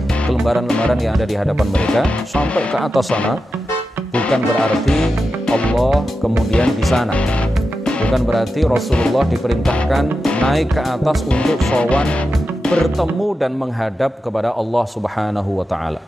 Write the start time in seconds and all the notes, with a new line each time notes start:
Already playing: C#2
0.09 D2 A3 E4 F#4 C5, kick, closed hi-hat
0.25 muted clean electric guitar stroke
0.39 A3, closed hi-hat
0.55 F#3
0.69 A3 E4 F#4 C5, muted fingered electric bass stroke, snare, closed hi-hat
0.85 D2 A3
0.99 muted clean electric guitar stroke, closed hi-hat
1.15 F#3, kick, snare
1.29 muted fingered electric bass stroke, closed hi-hat
1.45 D3
1.59 A3, kick, snare, open hi-hat
1.75 A2 A3 E4 F#4 C5, kick
1.89 muted fingered electric bass stroke, snare, closed hi-hat
2.05 A2 F#3 A3 E4 F#4 C5, kick
2.18 muted clean electric guitar stroke, closed hi-hat
2.34 C2 F#3 A3 E4 F#4 C5
2.49 A3 E4 F#4 D5
2.64 muted clean electric guitar stroke
2.78 A3
2.94 F#3
3.10 A3 E4 F#4 C5
3.24 A3
3.38 muted clean electric guitar stroke
3.54 F#3
3.68 F#4 A4 C5
3.98 F#3
4.14 A3 E4 F#4 A4 C5
4.29 snare
4.43 A3 F#4 A4 C5, snare
4.58 A3 E4 F#4 C5, muted clean electric guitar stroke, snare
4.73 A3, snare
4.88 A1 G3 B3 C#4 E4 G4 C#5, kick, crash
5.04 muted clean electric guitar stroke
5.18 A3, closed hi-hat
5.34 G3
5.48 B3 E4 G4 C#5, muted fingered electric bass stroke, snare, closed hi-hat
5.63 A1 A3
5.77 muted clean electric guitar stroke, closed hi-hat
5.93 G3, kick, snare
6.08 muted fingered electric bass stroke, closed hi-hat
6.23 A2
6.37 A3, kick, snare, open hi-hat
6.53 E2 B3 E4 G4 C#5, kick
6.67 muted fingered electric bass stroke, snare, closed hi-hat
6.83 E2 G3 B3 E4 G4 C#5, kick
6.96 muted clean electric guitar stroke, closed hi-hat
7.12 G1 G3 B3 E4 G4 C#5
7.26 A1 B3 E4 G4 E5, closed hi-hat
7.42 muted clean electric guitar stroke
7.56 A3, kick, closed hi-hat
7.73 G3
7.86 B3 E4 G4 C#5, muted fingered electric bass stroke, snare, closed hi-hat
8.02 A1 A3
8.16 muted clean electric guitar stroke, closed hi-hat
8.32 G3, snare
8.46 muted fingered electric bass stroke, closed hi-hat
8.62 A2, kick
8.76 A3, snare, open hi-hat
8.92 E2 B3 E4 G4 C#5, kick, snare
9.05 muted fingered electric bass stroke, snare, closed hi-hat
9.22 E2 G3, snare
9.35 muted clean electric guitar stroke, snare, closed hi-hat
9.52 C#2 G3, kick
9.65 D2 F#3 A3 C4 E4 F#4 C5, kick, closed hi-hat
9.82 muted clean electric guitar stroke
9.95 A3, closed hi-hat
10.11 F#3
10.25 A3 E4 F#4 C5, muted fingered electric bass stroke, snare, closed hi-hat
10.41 D2 A3
10.55 muted clean electric guitar stroke, closed hi-hat
10.71 F#3, kick, snare
10.85 muted fingered electric bass stroke, closed hi-hat
11.01 D3
11.15 A3, kick, snare, open hi-hat
11.31 A2 A3 E4 F#4 C5, kick
11.45 muted fingered electric bass stroke, snare, closed hi-hat
11.60 A2 F#3 A3 E4 F#4 C5, kick
11.74 muted clean electric guitar stroke, closed hi-hat
11.89 C2 F#3 A3 E4 F#4 C5
12.05 D2 B2 A3 E4 F#4 D5, closed hi-hat
12.20 muted clean electric guitar stroke
12.33 A3, kick, closed hi-hat
12.49 F#3
12.64 A3 E4 F#4 C5, muted fingered electric bass stroke, snare, closed hi-hat
12.79 D2 A3
12.94 muted clean electric guitar stroke, closed hi-hat
13.09 F#3